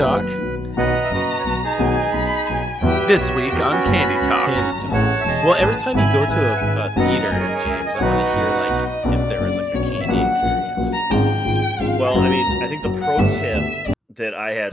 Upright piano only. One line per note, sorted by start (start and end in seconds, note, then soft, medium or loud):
0.03 0.38 F#1 soft
0.03 0.38 F#2 soft
0.03 0.37 D#3 soft
0.03 0.38 F#3 soft
0.03 0.39 B3 soft
0.03 0.39 F#4 soft
0.38 0.74 B1 soft
0.38 0.74 B2 soft
0.38 0.73 D#3 soft
0.38 0.74 F#3 soft
0.38 0.74 B3 soft
0.43 0.75 F#4 soft
0.77 0.91 B1 medium
0.77 0.91 B2 medium
0.77 0.91 D#3 medium
0.77 0.91 F#3 medium
0.77 0.91 B3 medium
0.77 0.91 F#4 medium
1.11 1.25 F#1 soft
1.11 1.25 F#2 soft
1.46 1.60 B1 soft
1.46 1.60 B2 soft
1.79 1.94 B1 medium
1.79 1.94 B2 medium
1.79 1.93 D#3 medium
1.79 1.94 G#3 medium
1.79 1.94 B3 medium
1.79 1.94 F#4 medium
2.14 2.28 B1 soft
2.14 2.28 B2 soft
2.50 2.63 B1 medium
2.50 2.63 B2 medium
2.83 2.97 E2 medium
2.83 2.97 E3 medium
2.83 2.97 G3 medium
2.83 2.97 B3 medium
2.83 2.97 F#4 medium
3.17 3.32 B1 soft
3.17 3.32 B2 soft
3.52 3.67 E2 soft
3.52 3.66 E3 soft
3.84 4.00 F#2 medium
3.84 4.00 C#3 medium
3.84 4.00 F#3 medium
3.84 4.00 B3 medium
3.84 4.00 F#4 medium
4.21 4.36 C#2 soft
4.21 4.36 C#3 soft
4.56 4.71 F#2 soft
4.56 4.71 F#3 soft
4.78 4.82 F#1 soft
4.84 4.87 G1 soft
4.88 4.92 G#1 soft
4.88 5.06 A1 medium
4.88 5.06 A2 medium
4.88 5.06 E3 medium
4.88 5.06 A3 medium
4.88 5.06 C#4 medium
4.88 5.06 G#4 medium
5.26 5.40 E1 soft
5.26 5.40 E2 soft
5.60 5.75 A1 soft
5.60 5.74 A2 soft
5.94 6.09 G#1 medium
5.94 6.09 G#2 medium
5.94 6.09 E3 medium
5.94 6.09 G#3 medium
5.94 6.09 B3 medium
5.94 6.09 G#4 medium
6.28 6.43 G#1 soft
6.28 6.43 G#2 medium
6.61 6.77 G#1 soft
6.61 6.77 G#2 medium
6.96 7.12 F#2 medium
6.96 7.11 D#3 medium
6.96 7.12 F#3 medium
6.96 7.11 B3 medium
6.96 7.12 F#4 medium
7.32 7.46 F#2 soft
7.32 7.46 F#3 soft
7.67 7.81 C#2 soft
7.67 7.81 C#3 soft
8.01 8.15 B1 medium
8.01 8.15 B2 medium
8.01 8.15 D#3 medium
8.01 8.15 F#3 medium
8.01 8.15 B3 medium
8.01 8.15 F#4 medium
8.36 8.50 F#1 soft
8.36 8.50 F#2 soft
8.71 8.85 B1 soft
8.71 8.85 B2 soft
9.05 9.20 B1 medium
9.05 9.19 B2 medium
9.05 9.19 C#3 medium
9.05 9.20 F#3 medium
9.05 9.20 B3 medium
9.05 9.20 D4 medium
9.39 9.54 F#1 soft
9.39 9.54 F#2 soft
9.39 9.54 C#3 soft
9.39 9.54 F#3 soft
9.39 9.54 B3 soft
9.39 9.55 D4 soft
9.74 9.89 B1 soft
9.74 9.89 B2 medium
9.74 9.89 C#3 soft
9.74 9.89 F#3 soft
9.74 9.89 B3 soft
9.74 9.89 D4 soft
9.95 10.00 G1 soft
9.95 10.04 G#1 medium
10.04 10.09 A1 medium
10.04 10.23 C#3 medium
10.08 10.23 A#1 medium
10.08 10.23 A#2 medium
10.08 10.23 F#3 medium
10.08 10.23 A#3 medium
10.08 10.23 F#4 medium
10.42 10.57 A#1 medium
10.42 10.57 A#2 soft
10.42 10.57 C#3 soft
10.42 10.57 F#3 soft
10.42 10.57 A#3 soft
10.42 10.57 F#4 soft
10.76 10.91 A#1 medium
10.76 10.91 A#2 medium
10.76 10.91 C#3 soft
10.76 10.91 F#3 soft
10.76 10.91 A#3 soft
10.76 10.91 F#4 soft
11.10 11.25 G#1 medium
11.10 11.25 G#2 medium
11.10 11.25 C#3 medium
11.10 11.25 F3 medium
11.10 11.25 G#3 medium
11.10 11.26 F4 medium
11.44 11.60 G#1 medium
11.44 11.60 G#2 medium
11.44 11.59 C#3 soft
11.44 11.59 F3 soft
11.44 11.59 G#3 soft
11.44 11.60 F4 soft
11.80 11.95 G#1 medium
11.80 11.95 G#2 medium
11.80 11.94 C#3 soft
11.80 11.95 F3 soft
11.80 11.95 G#3 soft
11.80 11.95 F4 soft
12.14 12.29 F#2 medium
12.14 12.29 C#3 medium
12.14 12.29 F#3 medium
12.14 12.29 A#3 medium
12.14 12.29 F#4 medium
12.48 12.63 C#2 medium
12.48 12.64 C#3 soft
12.48 12.63 F#3 soft
12.48 12.63 A#3 soft
12.48 12.64 F#4 soft
12.84 12.98 F#2 soft
12.84 12.99 C#3 soft
12.84 12.99 F#3 medium
12.84 12.99 A#3 soft
12.84 12.99 F#4 medium
13.18 13.33 G1 medium
13.18 13.33 G2 medium
13.18 13.33 D3 medium
13.18 13.33 A3 medium
13.18 13.33 B3 medium
13.18 13.34 G4 medium
13.54 13.68 D2 soft
13.54 13.68 D3 medium
13.54 13.68 A3 soft
13.54 13.69 B3 soft
13.54 13.69 G4 soft
13.88 13.94 G1 medium
13.88 13.94 G2 medium
13.88 13.94 D3 soft
13.88 13.94 A3 soft
13.88 13.94 B3 soft
13.88 13.94 G4 medium